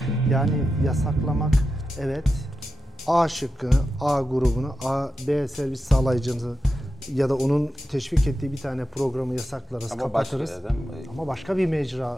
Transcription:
0.08 high tom medium
0.26 mid tom medium
0.44 mid tom medium
0.62 mid tom medium
0.80 mid tom loud
0.98 floor tom medium
1.16 floor tom loud
1.35 floor tom loud
1.53 kick medium
1.53 closed hi-hat medium
1.90 closed hi-hat soft
2.26 kick medium
2.26 closed hi-hat soft
2.62 closed hi-hat medium
2.99 closed hi-hat soft
3.35 closed hi-hat soft
3.72 kick medium
3.72 closed hi-hat medium
4.08 closed hi-hat soft
4.45 kick medium
4.45 closed hi-hat soft
4.81 closed hi-hat medium
5.18 closed hi-hat soft
5.54 closed hi-hat soft
5.91 kick medium
5.91 closed hi-hat medium
6.28 closed hi-hat soft
6.65 kick soft
6.65 closed hi-hat soft
7.02 closed hi-hat soft
7.39 closed hi-hat soft
7.78 closed hi-hat soft
8.17 kick medium
8.17 closed hi-hat soft
8.57 closed hi-hat soft
8.97 closed hi-hat soft
9.38 closed hi-hat medium
9.80 closed hi-hat soft
10.24 closed hi-hat soft
10.70 kick soft
10.70 ride soft

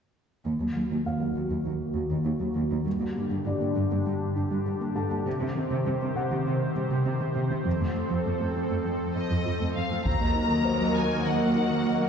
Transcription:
0.45 0.51 D#2 soft
0.45 2.82 D#3 medium
0.45 0.55 D#3 medium
0.45 2.82 A#3 medium
0.45 2.82 F#4 medium
0.60 0.66 D#2 soft
0.60 0.70 F#3 soft
0.76 0.82 D#2 soft
0.76 0.85 F#3 soft
0.91 0.97 D#2 soft
0.91 1.00 D#3 medium
1.05 1.12 D#2 soft
1.05 1.15 A#3 soft
1.05 2.82 F5 soft
1.20 1.26 D#2 soft
1.20 1.30 F#3 medium
1.35 1.42 D#2 soft
1.35 1.44 D#3 medium
1.50 1.56 D#2 soft
1.50 1.60 F#3 soft
1.65 1.71 D#2 soft
1.65 1.75 D#3 medium
1.95 2.01 D#2 soft
1.95 2.04 A#3 soft
2.11 2.17 D#2 soft
2.11 2.20 D#3 medium
2.25 2.31 D#2 soft
2.25 2.34 D#4 soft
2.40 2.47 D#2 soft
2.40 2.49 F#3 soft
2.55 2.62 D#2 soft
2.55 2.65 D#3 medium
2.70 2.77 D#2 soft
2.70 2.79 F#3 soft
2.85 2.92 G2 soft
2.85 5.26 D3 medium
2.85 2.94 G3 medium
2.85 5.26 D4 medium
2.85 7.65 G4 medium
3.00 3.07 G2 soft
3.00 3.09 A#3 soft
3.16 3.22 G2 soft
3.16 3.25 A#3 soft
3.31 3.37 G2 soft
3.31 3.40 G3 medium
3.45 3.52 G2 soft
3.45 3.55 D4 soft
3.45 5.22 D4 soft
3.45 5.22 D5 soft
3.61 3.67 G2 soft
3.61 3.70 A#3 medium
3.76 3.82 G2 medium
3.76 3.85 G3 medium
3.91 3.97 G2 soft
3.91 4.00 A#3 soft
4.06 4.12 G2 medium
4.06 4.15 G3 medium
4.36 4.42 G2 soft
4.36 4.45 D4 medium
4.51 4.57 G2 medium
4.51 4.60 G3 medium
4.66 4.72 G2 soft
4.66 4.75 G4 medium
4.81 4.87 G2 soft
4.81 4.90 A#3 medium
4.95 5.02 G2 medium
4.95 5.04 G3 medium
4.95 6.72 A4 soft
4.95 6.72 A5 soft
5.10 5.16 G2 soft
5.10 5.20 A#3 soft
5.25 5.34 C3 medium
5.25 5.32 C3 medium
5.25 7.66 D#3 medium
5.25 10.05 C4 medium
5.25 10.06 C5 medium
5.40 5.46 C3 soft
5.40 5.49 D#3 soft
5.55 5.62 C3 soft
5.55 5.64 D#3 soft
5.70 5.76 C3 medium
5.70 5.80 C3 medium
5.85 5.92 C3 soft
5.85 5.94 G3 soft
6.01 6.07 C3 soft
6.01 6.10 D#3 medium
6.15 6.25 C3 medium
6.15 6.22 C3 medium
6.15 7.92 F#5 soft
6.30 6.37 C3 soft
6.30 6.40 D#3 medium
6.46 6.55 C3 medium
6.46 6.52 C3 medium
6.76 6.82 C3 soft
6.76 6.85 G3 medium
6.91 6.97 C3 medium
6.91 7.00 C3 medium
7.06 7.12 C3 soft
7.06 7.15 C4 medium
7.20 7.26 C3 soft
7.20 7.30 D#3 medium
7.35 7.41 C3 medium
7.35 7.45 C3 medium
7.50 7.57 C3 soft
7.50 7.59 D#3 medium
7.65 7.71 F2 medium
7.65 10.05 F3 medium
7.65 7.74 F3 medium
7.65 10.06 A4 medium
7.80 7.87 F2 soft
7.80 7.89 A3 soft
7.96 8.02 F2 soft
7.96 8.05 A3 soft
8.10 8.17 F2 medium
8.10 8.19 F3 medium
8.26 8.32 F2 soft
8.26 8.35 C4 soft
8.40 8.47 F2 soft
8.40 8.49 A3 soft
8.55 8.62 F2 soft
8.55 8.64 F3 medium
8.70 8.77 F2 soft
8.70 8.79 A3 soft
8.85 8.92 F2 medium
8.85 8.94 F3 medium
9.15 9.21 F2 soft
9.15 9.25 C4 soft
9.15 9.71 D#5 medium
9.30 9.37 F2 medium
9.30 9.39 F3 medium
9.46 9.52 F2 soft
9.46 9.55 F4 medium
9.60 9.67 F2 soft
9.60 9.69 A3 soft
9.75 9.82 F2 soft
9.75 9.84 F3 medium
9.75 10.06 F5 soft
9.91 9.97 F2 soft
9.91 10.00 A3 soft
10.05 12.08 D#2 medium
10.05 10.14 D#3 medium
10.05 12.08 F#3 medium
10.05 12.08 A#3 medium
10.05 12.08 A#3 soft
10.05 12.08 F#4 soft
10.05 12.08 A#4 medium
10.05 12.08 D#5 medium
10.05 10.94 A#5 medium
10.05 taiko medium
10.21 10.30 A#3 medium
10.36 10.45 D#4 soft
10.50 10.59 D#3 medium
10.65 12.08 C5 soft
10.80 10.89 F#3 soft
10.95 11.05 D#3 medium
10.95 11.26 G#5 medium
11.26 11.35 D#3 medium
11.26 12.08 F#5 medium
11.41 11.50 A#3 soft
11.56 11.65 D#4 medium
11.71 11.80 D#3 medium
11.86 11.95 F#3 medium
12.01 12.08 A#3 soft

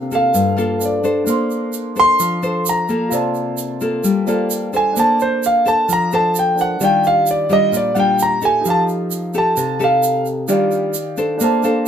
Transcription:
0.00 0.32 C3 medium
0.00 0.77 D4 medium
0.00 0.77 A4 medium
0.00 0.79 C5 soft
0.00 0.80 F5 medium
0.11 0.54 A#3 medium
0.11 0.54 F4 medium
0.11 0.55 A4 medium
0.11 0.79 F5 medium
0.11 shaker soft
0.34 1.24 G2 medium
0.34 shaker medium
0.57 1.00 A#3 medium
0.57 1.00 F4 medium
0.57 1.00 A4 medium
0.57 shaker soft
0.79 1.23 D4 soft
0.79 1.27 A4 soft
0.79 1.26 C5 soft
0.79 1.28 F5 soft
0.79 shaker medium
0.85 1.26 D5 medium
1.04 1.92 D4 medium
1.04 1.93 A4 medium
1.04 1.93 C5 medium
1.04 shaker soft
1.24 2.17 A#3 medium
1.24 3.07 D4 medium
1.24 3.08 C5 medium
1.24 shaker medium
1.30 3.09 C6 medium
1.51 shaker soft
1.73 shaker medium
1.96 2.39 D4 medium
1.96 2.39 A4 medium
1.96 2.39 C5 medium
1.96 2.63 C6 loud
1.96 shaker soft
2.20 3.09 F3 medium
2.20 shaker medium
2.43 2.85 D4 medium
2.43 2.85 A4 medium
2.43 2.85 C5 medium
2.43 shaker soft
2.66 3.11 A#5 medium
2.66 shaker medium
2.89 3.77 A#3 medium
2.89 3.77 F4 medium
2.89 3.78 A4 medium
2.89 shaker soft
3.09 4.01 C3 medium
3.09 4.23 F4 medium
3.09 4.25 C5 medium
3.09 shaker medium
3.13 4.26 D5 soft
3.13 4.26 A5 medium
3.35 shaker soft
3.58 shaker medium
3.81 4.23 A#3 medium
3.81 4.23 F4 medium
3.81 4.24 A4 medium
3.81 shaker soft
4.04 4.94 G3 medium
4.04 shaker medium
4.25 4.69 A#3 medium
4.25 4.95 F4 soft
4.25 4.70 F4 medium
4.25 4.70 A4 medium
4.25 4.95 C5 soft
4.25 4.96 D5 soft
4.25 4.97 A5 soft
4.25 shaker soft
4.50 shaker medium
4.73 5.61 D4 medium
4.73 5.62 A4 medium
4.73 5.62 C5 medium
4.73 4.97 G#5 medium
4.73 shaker soft
4.93 5.86 A#3 medium
4.93 6.52 D4 medium
4.93 6.54 C5 soft
4.93 shaker medium
4.99 6.55 A5 medium
4.99 5.20 A5 medium
5.20 5.43 C5 medium
5.20 shaker soft
5.43 5.67 F5 medium
5.43 shaker medium
5.65 6.08 D4 medium
5.65 6.08 A4 medium
5.65 6.08 C5 medium
5.65 5.89 A5 medium
5.65 shaker soft
5.89 6.78 F3 medium
5.89 shaker medium
5.93 6.13 A#5 loud
6.12 6.77 D4 medium
6.12 6.78 A4 medium
6.12 6.78 C5 medium
6.12 6.35 A5 medium
6.12 shaker soft
6.35 6.59 G5 medium
6.35 shaker medium
6.55 6.79 D4 soft
6.55 6.80 A#4 soft
6.55 6.81 C5 soft
6.55 6.81 A5 soft
6.55 shaker soft
6.61 6.82 F#5 medium
6.80 7.70 D#3 medium
6.80 7.46 G3 medium
6.80 7.46 D4 medium
6.80 7.46 F4 medium
6.80 8.61 G4 soft
6.80 8.62 D5 soft
6.80 8.63 F5 medium
6.80 shaker medium
6.84 7.05 G5 medium
7.04 7.28 F5 medium
7.04 shaker soft
7.27 shaker medium
7.31 7.51 D5 medium
7.49 7.92 G3 medium
7.49 7.92 D4 medium
7.49 7.92 F4 medium
7.49 7.74 D#5 loud
7.49 shaker soft
7.72 8.62 A#2 medium
7.72 shaker medium
7.77 7.97 D5 medium
7.95 8.38 G3 medium
7.95 8.38 D4 medium
7.95 8.38 F4 medium
7.95 7.97 F#5 medium
7.95 shaker soft
8.00 8.20 G5 medium
8.19 8.43 A#5 loud
8.19 shaker medium
8.42 9.30 D#4 medium
8.42 9.30 G4 medium
8.42 9.31 A4 medium
8.42 8.66 G#5 medium
8.42 shaker soft
8.61 10.43 D#4 medium
8.61 10.45 G4 soft
8.61 10.45 A4 soft
8.65 9.55 F3 medium
8.65 10.47 F5 medium
8.65 shaker medium
8.70 8.82 A5 medium
8.89 shaker soft
9.11 shaker medium
9.34 9.76 D#4 medium
9.34 9.76 G4 medium
9.34 9.77 A4 medium
9.34 shaker soft
9.38 9.79 A5 medium
9.57 10.47 C3 medium
9.57 shaker medium
9.79 10.45 D#4 medium
9.79 10.45 G4 medium
9.79 10.45 A4 medium
9.79 shaker soft
9.84 10.25 F5 medium
10.03 shaker medium
10.26 shaker soft
10.48 11.38 D#3 medium
10.48 10.94 G3 medium
10.48 10.94 D4 medium
10.48 10.95 F4 medium
10.48 11.38 G4 medium
10.48 11.39 D5 medium
10.48 11.40 F5 medium
10.48 shaker medium
10.71 shaker soft
10.94 shaker medium
11.17 11.60 D4 medium
11.17 11.60 A4 medium
11.17 11.61 C5 medium
11.17 shaker soft
11.38 11.88 A#3 medium
11.38 11.88 D4 medium
11.38 shaker medium
11.42 11.88 C5 medium
11.42 11.88 A5 medium
11.63 11.88 D4 medium
11.63 11.88 A4 medium
11.63 11.88 C5 medium
11.63 11.85 F5 medium
11.63 shaker soft

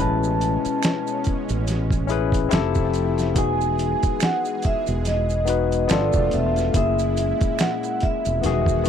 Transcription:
0.00 0.56 A1 loud
0.00 2.49 B2 medium
0.00 1.49 G#3 medium
0.00 2.49 G#3 medium
0.00 1.47 C#4 medium
0.00 2.49 C#4 loud
0.00 1.48 E4 medium
0.00 1.49 B4 medium
0.00 1.22 A5 medium
0.23 maracas medium
0.41 closed hi-hat medium
0.41 maracas soft
0.65 muted fretless electric bass stroke medium
0.65 closed hi-hat soft
0.65 maracas soft
0.83 finger snap medium
0.83 snare loud
0.83 closed hi-hat loud
0.83 maracas medium
1.07 maracas medium
1.24 muted fretless electric bass stroke soft
1.24 kick medium
1.24 closed hi-hat medium
1.24 maracas soft
1.49 2.48 A1 medium
1.49 closed hi-hat soft
1.49 maracas soft
1.67 snare soft
1.67 closed hi-hat medium
1.67 maracas medium
1.91 kick loud
1.91 closed hi-hat soft
1.91 maracas medium
2.07 2.51 C#4 medium
2.07 2.49 E4 medium
2.07 2.52 G#4 medium
2.07 closed hi-hat medium
2.07 maracas soft
2.12 2.53 B4 loud
2.32 kick loud
2.32 closed hi-hat medium
2.32 maracas soft
2.49 3.37 F1 loud
2.49 3.35 F3 medium
2.49 3.35 A3 medium
2.49 3.25 C4 loud
2.49 3.26 E4 medium
2.49 3.35 E4 medium
2.49 3.27 G4 medium
2.49 finger snap medium
2.49 closed hi-hat medium
2.49 maracas medium
2.53 3.28 A4 loud
2.53 snare loud
2.75 kick loud
2.75 maracas soft
2.94 closed hi-hat medium
2.94 maracas soft
3.18 snare soft
3.18 closed hi-hat soft
3.18 maracas medium
3.34 3.94 E1 loud
3.34 5.87 E3 medium
3.34 5.87 G#3 medium
3.34 4.85 B3 medium
3.34 4.86 D#4 medium
3.34 4.87 F#4 medium
3.34 5.87 G#4 loud
3.34 kick loud
3.34 closed hi-hat medium
3.34 maracas medium
3.38 4.87 G#4 medium
3.38 4.24 G#5 loud
3.61 maracas medium
3.79 closed hi-hat medium
3.79 maracas soft
4.03 muted fretless electric bass stroke soft
4.03 kick loud
4.03 closed hi-hat medium
4.03 maracas soft
4.20 4.61 F#5 loud
4.20 finger snap medium
4.20 snare loud
4.20 closed hi-hat loud
4.20 maracas medium
4.45 maracas medium
4.62 4.84 E5 loud
4.62 muted fretless electric bass stroke soft
4.62 kick loud
4.62 closed hi-hat medium
4.62 maracas soft
4.87 5.86 E1 loud
4.87 closed hi-hat soft
4.87 maracas medium
5.05 5.86 D#5 loud
5.05 snare soft
5.05 closed hi-hat medium
5.05 maracas medium
5.30 closed hi-hat soft
5.30 maracas medium
5.45 5.86 B3 medium
5.45 5.89 D#4 medium
5.45 5.90 F#4 medium
5.45 closed hi-hat medium
5.45 maracas medium
5.49 5.91 B4 medium
5.72 closed hi-hat medium
5.72 maracas medium
5.88 6.11 G1 loud
5.88 6.73 B2 medium
5.88 6.73 A3 medium
5.88 6.64 B3 medium
5.88 6.65 D4 medium
5.88 6.73 F4 medium
5.88 6.65 F4 medium
5.88 6.34 D5 medium
5.88 finger snap medium
5.88 snare loud
5.88 closed hi-hat medium
5.88 maracas medium
5.92 6.66 A4 medium
6.13 6.30 E1 medium
6.13 kick loud
6.13 maracas medium
6.31 6.69 E1 medium
6.31 6.75 E5 loud
6.31 closed hi-hat medium
6.31 maracas soft
6.56 snare soft
6.56 closed hi-hat soft
6.56 maracas medium
6.72 7.32 F#1 loud
6.72 8.42 A#2 medium
6.72 8.41 G#3 medium
6.72 8.23 A#3 medium
6.72 8.24 C#4 medium
6.72 8.42 E4 medium
6.72 8.25 E4 medium
6.72 7.62 E5 loud
6.72 kick loud
6.72 closed hi-hat medium
6.72 maracas medium
6.77 8.26 G#4 medium
6.99 closed hi-hat soft
6.99 maracas medium
7.17 closed hi-hat medium
7.17 maracas soft
7.41 muted fretless electric bass stroke medium
7.41 kick loud
7.41 closed hi-hat medium
7.41 maracas soft
7.59 8.03 F#5 medium
7.59 finger snap medium
7.59 snare loud
7.59 closed hi-hat loud
7.59 maracas medium
7.83 closed hi-hat soft
7.83 maracas soft
8.01 8.44 E5 medium
8.01 muted fretless electric bass stroke soft
8.01 kick medium
8.01 closed hi-hat medium
8.25 8.41 E1 medium
8.25 closed hi-hat medium
8.25 maracas medium
8.42 8.88 E1 loud
8.42 8.81 D#3 medium
8.42 8.88 D#3 medium
8.42 8.88 G#3 medium
8.42 8.80 B3 medium
8.42 8.88 F#4 medium
8.42 8.81 F#4 medium
8.42 closed hi-hat medium
8.42 maracas medium
8.46 8.82 G#4 medium
8.46 8.88 E5 medium
8.46 snare soft
8.66 kick loud
8.66 maracas medium
8.84 8.88 D#3 medium
8.84 8.88 B3 medium
8.84 maracas medium

